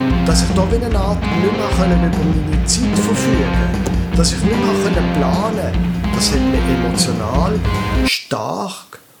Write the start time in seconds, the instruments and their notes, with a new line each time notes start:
Already playing: overdriven electric guitar C4
0.10 overdriven electric guitar F2 F3, kick, crash
0.31 kick
0.43 overdriven electric guitar F2
0.50 overdriven electric guitar F2, snare, crash
0.63 overdriven electric guitar F2
0.71 kick
0.91 overdriven electric guitar F2, kick, crash
1.03 overdriven electric guitar F2
1.22 overdriven electric guitar G#2 G#3
1.32 snare, crash
1.54 overdriven electric guitar C3 C4
1.72 overdriven electric guitar F2 F3, kick, tambourine, crash
1.92 kick, tambourine
2.04 overdriven electric guitar F2
2.13 overdriven electric guitar F2, snare, tambourine, crash
2.23 overdriven electric guitar F2
2.33 kick, tambourine
2.53 overdriven electric guitar F2, kick, tambourine, crash
2.65 overdriven electric guitar F2
2.83 overdriven electric guitar G#2 G#3
2.93 snare, tambourine, crash
3.14 overdriven electric guitar C3 C4, tambourine
3.33 overdriven electric guitar F2 F3, kick, tambourine, crash
3.54 kick, tambourine
3.65 overdriven electric guitar F2
3.74 overdriven electric guitar F2, snare, tambourine, crash
3.85 overdriven electric guitar F2
3.94 kick, tambourine
4.13 overdriven electric guitar F2, kick, tambourine, crash
4.24 overdriven electric guitar F2
4.43 overdriven electric guitar G#2 G#3
4.53 overdriven electric guitar G2 G3, snare, tambourine, crash
4.73 tambourine
4.84 overdriven electric guitar F2 F3
4.93 overdriven electric guitar F2 F3, kick, tambourine, crash
5.26 overdriven electric guitar F2
5.33 overdriven electric guitar F2, snare, tambourine, crash
5.45 overdriven electric guitar F2
5.53 tambourine
5.74 overdriven electric guitar F2, kick, tambourine, crash
5.85 overdriven electric guitar F2
5.94 tambourine
6.04 overdriven electric guitar G#2 G#3, kick
6.13 snare, tambourine, crash
6.34 overdriven electric guitar C3 C4, kick, tambourine
6.54 overdriven electric guitar F2 F3, kick, tambourine, crash
6.86 overdriven electric guitar F2
6.94 overdriven electric guitar F2, snare, tambourine, crash
7.06 overdriven electric guitar F2
7.15 tambourine
7.35 overdriven electric guitar F2, kick, tambourine, crash
7.47 overdriven electric guitar F2
7.55 tambourine
7.64 overdriven electric guitar G#2 G#3, kick
7.74 snare, tambourine, crash
7.95 overdriven electric guitar C3 C4, kick, tambourine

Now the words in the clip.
dass ich da wie eine Art nicht mehr über meine Zeit verfügen konnte, dass ich nicht mehr planen konnte, das hat mich emotional stark